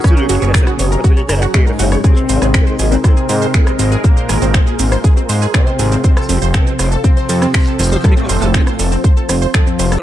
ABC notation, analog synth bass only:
X:1
M:4/4
L:1/16
Q:1/4=120
K:Abmix
V:1 name="Analog synth bass" clef=bass
z2 G,,, G,,, z2 G,,, z3 G,,, z3 G,,, z | z2 A,,, A,,, z2 A,,, z3 A,, z3 A,,, z | z2 A,,, A,,, z2 A,,, z3 A,, z3 A,,, z | z2 F,,, F,,, z2 F,,, z3 F,, z3 F,,, z |
z2 F,,, F,,, z2 F,,, z3 F,,, z3 F,,, z |]